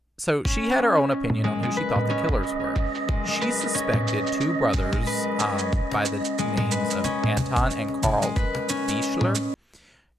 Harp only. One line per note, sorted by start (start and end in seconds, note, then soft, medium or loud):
0.45 2.09 C#4 medium
1.44 1.62 G#3 medium
1.63 3.07 G#3 medium
1.77 3.41 B4 medium
2.10 3.74 C#4 medium
3.09 3.26 G#3 medium
3.27 4.72 G#3 medium
3.41 5.06 B4 medium
3.74 5.39 C#4 medium
4.74 4.91 G#3 medium
4.93 5.78 G#3 medium
5.07 6.71 B4 medium
5.40 7.04 C#4 medium
6.38 6.56 G#3 medium
6.58 8.02 G#3 medium
6.72 8.36 B4 medium
7.04 8.69 C#4 medium
8.03 8.21 G#3 medium
8.22 8.41 G#3 medium
8.36 9.54 B4 medium
8.69 9.54 C#4 medium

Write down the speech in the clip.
so she had her own opinion on who she thought the killers were. She suspected two brothers um, by the names of Anton and Carl Bichler